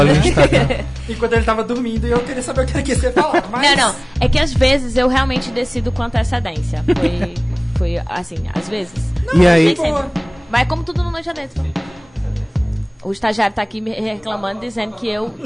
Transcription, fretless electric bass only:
0.16 1.24 C2 medium
1.96 2.08 C#2 medium
2.56 2.81 C#2 medium
4.16 4.41 C#2 medium
4.56 4.68 F#1 medium
5.16 5.28 C#2 medium
5.76 6.01 F#1 medium
6.16 6.41 F#1 medium
6.56 7.24 A#1 medium
7.36 8.04 A#1 medium
8.36 8.48 F1 medium
8.96 9.21 A#1 medium
10.56 10.81 A#1 medium
10.96 11.08 G#1 medium
11.56 11.68 D#2 medium
12.16 12.41 G#1 medium
12.56 12.81 G#1 medium

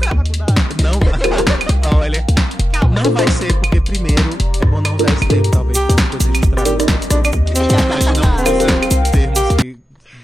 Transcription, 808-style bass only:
0.11 0.46 D#2 loud
0.48 0.56 G2 loud
0.79 1.00 C2 medium
1.01 1.68 D#1 medium
1.69 1.90 C2 loud
1.92 2.26 A#1 loud
2.28 2.36 D2 loud
2.59 2.80 F1 loud
2.82 3.48 A#2 medium
3.50 3.70 G1 loud
3.72 4.07 G1 loud
4.09 4.16 A#1 loud
4.40 4.61 F1 medium
4.62 5.21 G2 medium
5.22 5.29 G1 medium
5.30 5.51 G2 loud
5.53 5.87 C2 loud
5.89 5.97 D#2 loud
6.20 6.41 A#1 medium
6.43 7.09 G1 medium
7.11 7.31 A#1 loud
7.33 7.67 D#2 loud
7.70 7.77 G2 loud
8.01 8.21 C2 medium
8.23 8.90 D#1 medium
8.91 9.12 C2 loud
9.14 9.48 A#1 loud
9.50 9.58 D2 loud

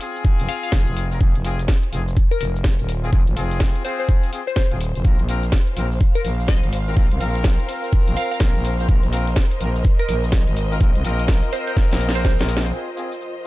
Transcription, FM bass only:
0.39 0.47 F1 medium
0.73 0.85 F1 medium
0.87 1.19 F1 loud
1.21 1.33 F1 loud
1.35 1.67 F1 loud
1.93 2.15 F1 loud
2.41 2.77 F1 loud
2.79 3.11 D#1 medium
3.27 3.35 G#1 loud
3.37 3.73 F1 loud
4.71 4.93 D#1 loud
4.95 5.03 F1 loud
5.05 5.17 A#1 loud
5.19 5.51 A#1 loud
5.77 5.99 A#1 loud
6.25 6.61 A#1 medium
6.63 6.95 G#1 loud
6.97 7.09 A#1 loud
7.11 7.19 C2 loud
7.21 7.57 A#1 loud
8.07 8.15 A#1 medium
8.41 8.53 A#1 loud
8.55 8.87 A#1 loud
9.03 9.35 A#1 loud
9.61 9.83 A#1 loud
10.09 10.45 A#1 loud
10.47 10.79 G#1 medium
10.81 10.93 A#1 loud
10.95 11.03 C2 loud
11.05 11.41 A#1 loud
11.91 12.37 A#1 medium
12.39 12.71 A#1 medium

